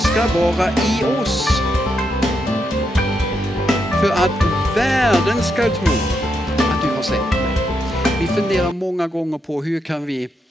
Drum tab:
CC |x-----|------|------|------|
RD |-xxxxx|xxxxxx|xxxxxx|xxxxxx|
SD |---o--|---o--|---o--|---o--|
BD |oo----|oo----|oo----|oo----|

CC |x-----|------|
RD |-xxxxx|xxxxxx|
SD |---o--|---o--|
BD |oo----|oo----|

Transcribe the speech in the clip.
ska vara i oss. För att världen ska tro att du har sänt mig. Vi funderar många gånger på hur kan vi